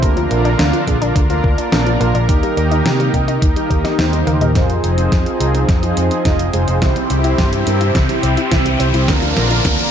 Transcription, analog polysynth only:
0.02 A#3 D4 F4 A#4
0.45 A#3 D4 F4 A#4
0.87 A#3 D4 F4 G#4
1.30 A#3 D4 F4 A#4
1.72 A#3 D4 F4 D5
2.00 A#3 D4 F4 A#4
2.29 A#3 D#4 G4 A#4
2.71 A#3 D#4 G4 A#4
3.14 A#3 D#4 G4 A#4
3.56 A#3 D#4 G4 A#4
3.99 A#3 D#4 G4 C5
4.41 A#3 D#4 G4 A#4
4.55 D#4 F4 G#4 C5
4.98 D#4 F4 G#4 C5
5.40 D#4 F4 G#4 A#4
5.83 D#4 F4 G#4 C5
6.25 D#4 F4 G#4 D#5
6.53 D#4 F4 G#4 C5
6.82 C4 E4 G4 C5
7.24 C4 E4 G4 C5
7.67 C4 E4 G4 A#4
8.09 C4 E4 G4 C5
8.52 C4 E4 G4 E5
8.80 C4 E4 G4 C5
9.08 A#3 D4 F4 A#4
9.51 A#3 D4 F4 A#4

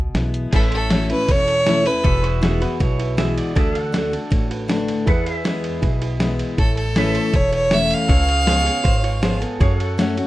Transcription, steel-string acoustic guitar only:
Already playing: B2
0.15 E3 G#3 B3 E4
0.53 A2
0.90 E3 A3 C#4 E4
1.09 C#4 E4
1.29 E2
1.66 E3 A3 C#4 E4
1.85 C#4 E4
2.04 E2
2.42 E3 G#3 B3 F#4
2.60 B3 F#4
2.80 B2
3.17 E3 G#3 B3 F#4
3.55 D3
3.92 D3 A3 D4 F#4
4.11 D4 F#4
4.30 A2
4.68 D3 A3 D4 F#4
5.07 E2
5.44 E3 G#3 B3 E4
5.82 B2
6.20 E3 G#3 B3 E4
6.58 A2
6.96 E3 A3 C#4 E4
7.34 E2
7.71 E3 A3 C#4 E4
8.08 C#3
8.45 F3 G#3 B3 G#4
8.65 B3 G#4
8.85 G#2
9.21 F3 G#3 B3 G#4
9.41 B3 G#4
9.60 F#2
9.98 F#3 A3 C#4 F#4
10.17 C#4 F#4

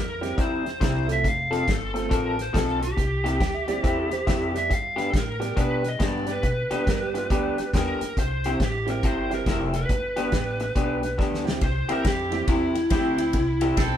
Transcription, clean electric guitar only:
0.21 muted clean electric guitar stroke
0.37 C3 G3 C4 E4
0.65 muted clean electric guitar stroke
0.80 C3 G3 C4 E4
1.08 muted clean electric guitar stroke
1.24 muted clean electric guitar stroke
1.51 F3 C4 F4 A4
1.67 muted clean electric guitar stroke
1.94 muted clean electric guitar stroke
2.09 F3 C4 F4 A4
2.37 muted clean electric guitar stroke
2.53 F3 C4 F4 A4
2.81 muted clean electric guitar stroke
2.97 muted clean electric guitar stroke
3.24 C3 C4 E4 G4
3.40 muted clean electric guitar stroke
3.68 muted clean electric guitar stroke
3.83 C3 C4 E4 G4
4.10 muted clean electric guitar stroke
4.26 C3 C4 E4 G4
4.53 muted clean electric guitar stroke
4.69 muted clean electric guitar stroke
4.96 G3 B3 D4 G4
5.12 muted clean electric guitar stroke
5.40 muted clean electric guitar stroke
5.56 G3 B3 D4 G4
5.84 muted clean electric guitar stroke
5.99 G3 B3 D4 G4
6.27 muted clean electric guitar stroke
6.43 muted clean electric guitar stroke
6.71 G3 B3 D4 G4
6.86 muted clean electric guitar stroke
7.14 muted clean electric guitar stroke
7.30 G3 B3 D4 G4
7.59 muted clean electric guitar stroke
7.74 G3 B3 D4 G4
8.02 muted clean electric guitar stroke
8.18 muted clean electric guitar stroke
8.46 C3 C4 E4 G4
8.62 muted clean electric guitar stroke
8.89 muted clean electric guitar stroke
9.04 C3 C4 E4 G4
9.31 muted clean electric guitar stroke
9.47 C3 C4 E4 G4
9.74 muted clean electric guitar stroke
9.90 muted clean electric guitar stroke
10.16 G3 B3 D4 G4
10.33 muted clean electric guitar stroke
10.61 muted clean electric guitar stroke
10.75 G3 B3 D4 G4
11.03 muted clean electric guitar stroke
11.18 G3 B3 D4 G4
11.46 muted clean electric guitar stroke
11.62 muted clean electric guitar stroke
11.89 C3 C4 E4 G4
12.05 muted clean electric guitar stroke
12.33 muted clean electric guitar stroke
12.48 C3 C4 E4 G4
12.75 muted clean electric guitar stroke
12.91 C3 C4 E4 G4
13.19 muted clean electric guitar stroke
13.34 muted clean electric guitar stroke
13.62 C3 C4 E4 G4
13.78 muted clean electric guitar stroke

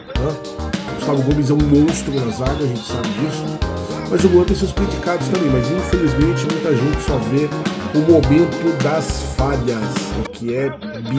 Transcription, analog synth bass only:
0.15 C2
0.58 D#2
0.88 C2
1.02 C3
1.60 D#2
1.88 C2
2.17 E2
2.46 D#2
2.89 F2
3.18 D#2
3.33 D#3
3.62 F2
3.90 D#2
4.19 F2
4.48 C#2
4.77 C2
5.20 C3
5.49 C2
5.78 D#2
6.07 C2
6.21 C3
6.79 E2
7.08 D#2
7.51 D#3
7.80 F#2
8.09 G2
8.23 F2
8.37 F2
8.52 F3
9.10 C#2
9.38 C2
9.82 C3
10.11 C2

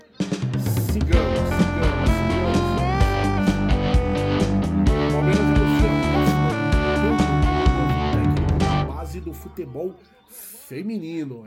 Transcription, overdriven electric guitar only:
1.13 F3 A3 C4
1.36 F3 A3
1.59 F3 A3
1.82 F3 A3 C4
2.07 F3 A3
2.30 F3 A3 C4
2.54 F3 A3
2.77 F3 A3
3.00 G3 B3 D4
3.24 G3 D4
3.47 G3 D4
3.69 G3 B3 D4
3.93 G3 D4
4.15 G3 B3 D4
4.40 G3 D4
4.63 G3 D4
4.86 D3 D4 F#4
5.09 D3 D4
5.32 D3 D4
5.55 D3 D4 F#4
5.79 D3 D4
6.03 D3 D4 F#4
6.26 D3 D4
6.49 D3 D4
6.73 D3 D4 F#4
6.96 D3 D4
7.20 D3 D4
7.43 D3 D4 F#4
7.66 D3 D4
7.89 D3 D4 F#4
8.12 D3 D4
8.37 D3 D4
8.60 G2 D3 G3 B3 D4 G4

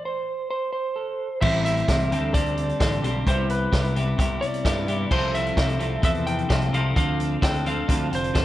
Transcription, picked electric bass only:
1.42 A1
1.88 C2
2.11 D2
2.81 A1
3.02 B1
3.26 C2
3.72 C2
4.19 C2
4.65 G2
5.11 C2
5.57 C2
6.03 E2
6.50 C2
6.72 C2
6.96 D2
7.42 D2
7.89 D2
8.11 F1
8.35 G1

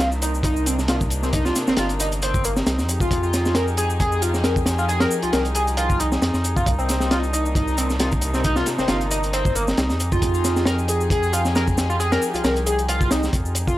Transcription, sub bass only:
Already playing: C2
1.68 G1
1.78 G1
2.67 C2
2.79 F2
3.11 F2
5.23 C2
5.33 C2
6.22 F2
6.34 F2
6.66 C2
8.79 G1
8.89 G1
9.78 C2
9.90 F2
10.22 F2
12.34 C2
12.44 C2
13.33 F2
13.45 F2

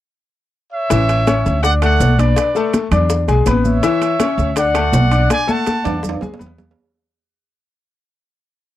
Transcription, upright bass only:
0.91 A1
1.46 D2
2.00 B1
2.91 E2
3.28 B1
3.47 A1
4.38 D2
4.92 B1
5.85 E2
6.22 D2
6.40 E2

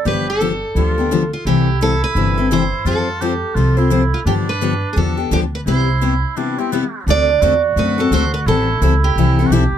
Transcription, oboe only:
0.06 G4
0.76 F4
1.46 E4
2.85 F4
3.21 G4
3.55 F4
3.77 E4
4.26 D4
5.66 E4
6.37 D4
6.59 C4
6.72 B3
7.07 D4
7.42 F#4
8.46 E4
9.46 F#4
9.52 G4

